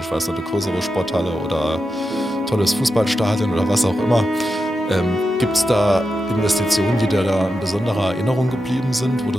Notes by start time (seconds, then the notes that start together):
Already playing: E2 E4
0.12 B3 E4
0.63 G#3 B3 D#4 E4
1.12 G#3 B3 C#4 E4
1.62 B3 E4
2.10 G#3 B3 E4
2.57 G#2 B3
3.04 B3 D#4
3.52 G#3 B3 D#4
3.98 G#3 B3 D#4
4.45 B3 D#4
4.92 G#3 B3 D#4 F#4
5.39 C#2 E4
5.88 G#3 C#4
6.38 E3 G#3 C#4 D#4
6.89 A1 C#4
7.00 D#4
7.07 C#4
7.15 D#4
7.24 C#4
7.32 D#4
7.40 F#3 C#4
7.48 D#4
7.59 C#4
7.65 D#4
7.74 C#4
7.83 D#4
7.91 E3 C#4
7.95 F#3 C#4
8.48 B1 B3
9.02 G#3 B3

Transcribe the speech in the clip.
Ich weiß nicht, eine größere Sporthalle oder tolles Fußballstadion oder was auch immer. Ähm, Gibt es da Investitionen, die dir da in besonderer Erinnerung geblieben sind, wo du